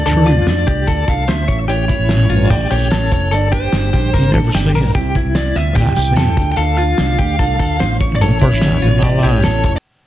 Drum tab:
HH |xxxxxxxx|xxxxxxxx|xxxxxxxo|xxxxxxxx|
SD |--o---o-|--o---o-|--oo--o-|--oo--o-|
BD |---ooo-o|-o--o--o|-o-ooo--|oo--o--o|

HH |xxxxxxxx|xxxxxxxx|
SD |--o---o-|--o---o-|
BD |---ooo-o|-o--o--o|